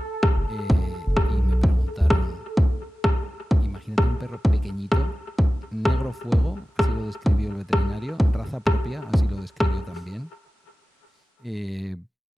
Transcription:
Already playing: synth texture A4
0.23 kick, cross-stick
0.36 sub bass F#1
0.70 sub bass B1, kick
1.06 sub bass F#1
1.17 kick, cross-stick
1.30 sub bass B1
1.63 kick
2.00 sub bass D2
2.10 kick, cross-stick
2.57 kick
3.04 kick, cross-stick
3.51 kick
3.98 kick, cross-stick
4.45 kick
4.92 kick, cross-stick
5.38 kick
5.85 kick, cross-stick
6.32 kick
6.79 kick, cross-stick
7.26 kick
7.73 kick, cross-stick
8.20 kick
8.67 kick, cross-stick
9.13 kick
9.60 kick, cross-stick

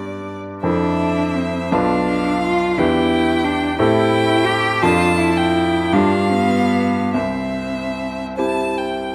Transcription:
Already playing: grand piano G2 G3 D4 D5, violin D5
0.63 grand piano F2 C4 E4 A4, cello D4, violin E5
1.36 cello C4
1.71 grand piano B1 D4 F4 B4, cello D4, violin F5
2.42 cello F4
2.78 grand piano E2 D4 G4 B4, cello E4, violin G5
3.44 cello D4
3.78 grand piano A2 C4 G4 A4, cello E4, violin G5
4.46 cello G4
4.83 grand piano F2 D4 F4 A4, cello F4, violin A5
5.18 cello E4
5.37 violin G5
5.93 grand piano G2 D4 F4 G4, cello D4, violin F5
6.33 cello B3
7.14 grand piano C2, cello C4, violin E5
8.37 grand piano C4 E4 G4, violin A5
8.78 violin G5

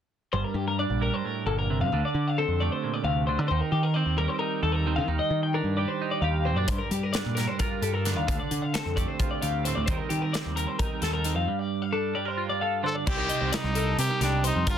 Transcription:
0.33 picked electric bass G1, clean electric guitar G2 C5
0.44 clean electric guitar A#4
0.54 picked electric bass G2, clean electric guitar G4
0.68 clean electric guitar A#4
0.79 clean electric guitar D4 D5
0.90 picked electric bass A#1
1.01 clean electric guitar G3 A#4
1.14 clean electric guitar C5
1.25 clean electric guitar A2 A#4
1.46 picked electric bass G1, clean electric guitar A#2 A4
1.59 clean electric guitar A#4
1.70 clean electric guitar C3
1.81 picked electric bass G2, clean electric guitar F5
1.92 picked electric bass D2, clean electric guitar D3
2.05 clean electric guitar D5
2.14 picked electric bass D3
2.28 clean electric guitar F5
2.38 clean electric guitar C4 A4
2.48 picked electric bass F2
2.60 clean electric guitar A3 G4 D5
2.72 clean electric guitar C5
2.84 clean electric guitar A#2
2.94 clean electric guitar D5
3.04 picked electric bass D2, clean electric guitar C3 F5
3.27 clean electric guitar D3 C5
3.39 picked electric bass D3, clean electric guitar D5
3.48 picked electric bass D#2, clean electric guitar D#3 C5
3.61 clean electric guitar A#4
3.72 picked electric bass D#3, clean electric guitar G4
3.83 clean electric guitar A#4
3.94 clean electric guitar C4 D5
4.06 picked electric bass D#2
4.18 clean electric guitar G3 A#4
4.28 clean electric guitar C5
4.39 clean electric guitar D#4 A#4
4.63 picked electric bass D#2, clean electric guitar A4
4.72 clean electric guitar A#4
4.87 clean electric guitar D#3 C4
4.96 picked electric bass D#3, clean electric guitar F5
5.08 picked electric bass D#2, clean electric guitar D#3
5.19 clean electric guitar D#5
5.30 picked electric bass D#3
5.43 clean electric guitar G5
5.54 clean electric guitar D4 A#4
5.64 picked electric bass G2
5.77 clean electric guitar G3 G4 D5
5.88 clean electric guitar C5
6.02 clean electric guitar D#4
6.11 clean electric guitar D5
6.21 picked electric bass D#2, clean electric guitar G4 F5
6.45 clean electric guitar A#2 C4 C5
6.55 picked electric bass F#2, clean electric guitar D4 D5
6.68 picked electric bass G2, clean electric guitar G2 C5, kick, closed hi-hat
6.78 clean electric guitar A#4
6.91 picked electric bass G3, clean electric guitar G4, closed hi-hat
7.03 clean electric guitar A#4
7.13 clean electric guitar D4 D5, snare, closed hi-hat
7.26 picked electric bass A#2
7.35 clean electric guitar G3 A#4, snare, closed hi-hat
7.48 clean electric guitar C5
7.59 clean electric guitar F4 A#4, kick, closed hi-hat
7.82 picked electric bass G2, clean electric guitar G4 A4, closed hi-hat
7.94 clean electric guitar A4 A#4
8.05 clean electric guitar D3 D4, snare, closed hi-hat
8.17 picked electric bass D#2, clean electric guitar F5
8.27 picked electric bass D2, clean electric guitar D3, kick, closed hi-hat
8.40 clean electric guitar D5
8.51 picked electric bass D3, closed hi-hat
8.62 clean electric guitar F5
8.74 clean electric guitar C4 A4, snare, closed hi-hat
8.86 picked electric bass F2
8.96 clean electric guitar A3 G4 D5, kick, closed hi-hat
9.08 clean electric guitar C5
9.19 clean electric guitar F4, kick, closed hi-hat
9.31 clean electric guitar D5
9.42 picked electric bass D2, clean electric guitar G4 F5, closed hi-hat
9.65 clean electric guitar A2 C4 C5, closed hi-hat
9.75 picked electric bass D2, clean electric guitar D5
9.86 picked electric bass D#2, clean electric guitar D#3 C5, kick, closed hi-hat
9.90 clean electric guitar G3 C4 D#4 A#4
9.98 clean electric guitar A#4
10.09 picked electric bass D#3, clean electric guitar G4, closed hi-hat
10.22 clean electric guitar A#4
10.33 clean electric guitar C4 D5, snare, closed hi-hat
10.46 picked electric bass D#2
10.56 clean electric guitar G3 A#4, closed hi-hat
10.67 clean electric guitar C5
10.79 clean electric guitar D#4 A#4, kick, closed hi-hat
11.02 picked electric bass D#2, clean electric guitar A4, snare, closed hi-hat
11.13 clean electric guitar A#4
11.24 clean electric guitar D#3 C4, closed hi-hat
11.36 picked electric bass F2, clean electric guitar F5
11.48 clean electric guitar G2
11.59 clean electric guitar D5
11.82 clean electric guitar F5
11.93 clean electric guitar D4 A4
12.15 clean electric guitar G3 G4 D5
12.25 clean electric guitar A#4 C5
12.37 clean electric guitar F4
12.50 clean electric guitar D5
12.61 clean electric guitar A4 F5
12.83 clean electric guitar D3 D4 C5, trumpet A4
12.95 clean electric guitar D5
13.07 picked electric bass C2, clean electric guitar C3 C4 D5, trumpet G4, kick, crash
13.17 clean electric guitar D#4 A#4
13.29 clean electric guitar D#4 D#5, closed hi-hat
13.41 picked electric bass C2, clean electric guitar C5
13.52 clean electric guitar G3 D5, trumpet D#4, snare, closed hi-hat
13.64 picked electric bass C2
13.75 clean electric guitar A4 A#4, closed hi-hat
13.98 picked electric bass C3, clean electric guitar C4 A#4, trumpet G4, closed hi-hat
14.11 clean electric guitar D#4
14.21 picked electric bass C2, clean electric guitar G3 G4, trumpet D4, snare, closed hi-hat
14.44 trumpet D#4, clean electric guitar C5, closed hi-hat
14.56 picked electric bass F2
14.67 picked electric bass G1, clean electric guitar G3 A#4, trumpet F4, kick, closed hi-hat

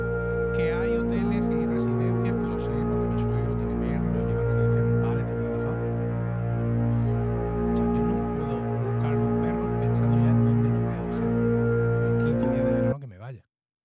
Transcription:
Already playing: synth drone A#1 A#2, shakuhachi A#4
1.16 shakuhachi G#4
1.72 shakuhachi F#4
2.32 shakuhachi A#4
2.37 shakuhachi G#4
4.10 shakuhachi A#4
5.27 shakuhachi A#4
7.03 shakuhachi G#4
8.81 shakuhachi G#4
9.98 shakuhachi G#4
11.14 shakuhachi A#4
12.32 shakuhachi C5
12.43 synth bell C4

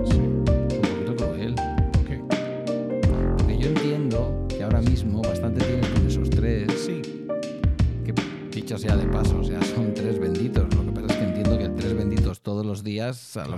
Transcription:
Already playing: tine electric piano A#3 B3 D#4 F4, ambient pad A#4, felt piano C5
0.06 tine electric piano A#3 C4
0.10 upright bass C2, ambient pad C3 G3 C4 G4, tine electric piano D#4 G4, kick, closed hi-hat
0.47 felt piano D5, kick, closed hi-hat
0.70 felt piano C5, closed hi-hat
0.83 felt piano A#4, finger snap, snare, closed hi-hat
1.19 upright bass D2, felt piano D5, closed hi-hat
1.57 felt piano G5, closed hi-hat
1.78 kick
1.94 kick, closed hi-hat
2.30 felt piano D#5, finger snap, snare, closed hi-hat
2.66 tine electric piano A#3 D4 D#4 A#4, felt piano D5, closed hi-hat
2.90 felt piano C5
3.02 upright bass F1, ambient pad D#3 F3 A3 F4, tine electric piano A3 C4, kick, closed hi-hat
3.07 tine electric piano D#4 G4
3.39 kick, closed hi-hat
3.63 felt piano A#4, snare, closed hi-hat
3.76 felt piano A4, finger snap, snare, closed hi-hat
4.11 upright bass F1, felt piano D5, closed hi-hat
4.50 felt piano C5, closed hi-hat
4.71 upright bass F1, kick
4.86 upright bass F2, kick, closed hi-hat
5.23 upright bass F2, felt piano D5, closed hi-hat
5.60 upright bass F1, felt piano C5, snare, closed hi-hat
5.83 snare
5.92 tine electric piano A#3 D4
5.96 upright bass C2, ambient pad D#3 G3 A#3 C4 G4, tine electric piano D#4 G4, kick, closed hi-hat
6.32 kick, closed hi-hat
6.69 felt piano A#4, finger snap, snare, closed hi-hat
7.04 closed hi-hat
7.29 felt piano D5
7.43 closed hi-hat
7.64 kick
7.79 upright bass A#1, kick, closed hi-hat
8.17 finger snap, snare, closed hi-hat
8.53 closed hi-hat
8.87 upright bass F1, ambient pad F3 G#3 D#4 G4, tine electric piano G#3 A#3, kick, closed hi-hat
8.92 tine electric piano D#4 G4
9.25 kick, closed hi-hat
9.61 vibraphone C5 D#5, finger snap, snare, closed hi-hat
9.84 vibraphone G#4 C5
9.96 vibraphone G4 A#4, closed hi-hat
10.21 vibraphone D#4 G4
10.35 vibraphone F4 G#4, closed hi-hat
10.56 vibraphone F4, kick
10.71 upright bass G#1, kick, closed hi-hat
11.09 felt piano D#5, finger snap, snare, closed hi-hat
11.42 upright bass D#2, ambient pad D3 G3 D4 F4, tine electric piano G3 A#3, kick, closed hi-hat
11.46 tine electric piano D4 F4, felt piano D5
11.81 felt piano A#4, closed hi-hat
12.17 kick, closed hi-hat

